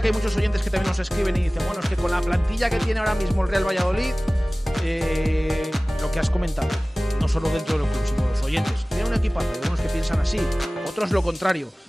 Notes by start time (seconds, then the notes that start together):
0.03 G#1 G#3 G4 G#4 C5 D#5
0.13 clap, open hi-hat
0.28 closed hi-hat
0.38 G#1 G#3 G4 G#4 C5 D#5, kick, closed hi-hat
0.62 open hi-hat
0.76 G#1 G#3 G4 G#4 C5 G5, closed hi-hat
0.86 kick, clap, closed hi-hat
1.11 F1 F3 F4 G#4 C5 D#5, open hi-hat
1.25 closed hi-hat
1.35 kick, closed hi-hat
1.60 F1 F3 F4 G#4 C5 D#5, open hi-hat
1.74 closed hi-hat
1.84 kick, clap, closed hi-hat
1.98 F1 F3 F4 G#4 C5 D#5, open hi-hat
2.09 open hi-hat
2.23 closed hi-hat
2.33 F1 F3 F4 G#4 C5 D#5, kick, closed hi-hat
2.57 open hi-hat
2.71 F1 F3 F4 G#4 C5 G5, closed hi-hat
2.81 kick, clap, closed hi-hat
3.06 D#1 D#3 D#4 G4 A#4 D5, open hi-hat
3.20 closed hi-hat
3.30 kick, closed hi-hat
3.55 D#1 D#3 D#4 G4 A#4 D5, open hi-hat
3.69 closed hi-hat
3.79 kick, clap, closed hi-hat
3.93 D#1 D#3 D#4 G4 A#4 D5
4.03 clap, open hi-hat
4.18 closed hi-hat
4.28 D#1 D#3 D#4 G4 A#4 D5, kick, closed hi-hat
4.52 open hi-hat
4.66 D#1 D#3 D#4 G4 A#4 F5, closed hi-hat
4.76 kick, clap, closed hi-hat
5.01 D#1 D#3 D#4 G4 A#4 D5, open hi-hat
5.15 closed hi-hat
5.26 kick, closed hi-hat
5.50 D#1 D#3 D#4 G4 A#4 D5, open hi-hat
5.64 closed hi-hat
5.74 kick, clap, closed hi-hat
5.88 D#1 D#3 D#4 G4 A#4 D5, open hi-hat
5.99 open hi-hat
6.13 closed hi-hat
6.23 D#1 D#3 D#4 G4 A#4 D5, kick, closed hi-hat
6.48 open hi-hat
6.62 D#2 D#3 D#4 G4 A#4 F5, closed hi-hat
6.72 kick, clap, closed hi-hat
6.96 G#1 G#3 G4 G#4 C5 D#5, open hi-hat
7.10 closed hi-hat
7.21 kick, closed hi-hat
7.45 G#1 G#3 G4 G#4 C5 D#5, open hi-hat
7.59 closed hi-hat
7.69 kick, clap, closed hi-hat
7.83 G#1 G#3 G4 G#4 C5 D#5
7.93 clap, open hi-hat
8.08 closed hi-hat
8.18 G#1 G#3 G4 G#4 C5 D#5, kick, closed hi-hat
8.43 open hi-hat
8.57 G#2 G#3 G4 G#4 C5 G5, closed hi-hat
8.67 kick, clap, closed hi-hat
8.91 F1 F3 F4 G#4 C5 D#5, open hi-hat
9.06 closed hi-hat
9.16 kick, closed hi-hat
9.40 F1 F3 F4 G#4 C5 D#5, open hi-hat
9.54 closed hi-hat
9.64 kick, clap, closed hi-hat
9.79 F1 F3 F4 G#4 C5 D#5, open hi-hat
9.89 open hi-hat
10.03 closed hi-hat
10.13 F1 F3 F4 G#4 C5 D#5, kick, closed hi-hat
10.38 F1 F3 F4 G#4 C5 D5, open hi-hat
10.52 closed hi-hat
10.62 clap, closed hi-hat
10.76 F3 F4 G#4 C5 D5
10.86 open hi-hat
11.01 closed hi-hat
11.11 kick, closed hi-hat, crash
11.35 open hi-hat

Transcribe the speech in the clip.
que hay muchos oyentes que también nos escriben y dicen, bueno, es que con la plantilla que tiene ahora mismo el Real Valladolid, eh, lo que has comentado, no solo dentro del club, sino los oyentes, tiene un equipazo, hay algunos que piensan así, otros lo contrario.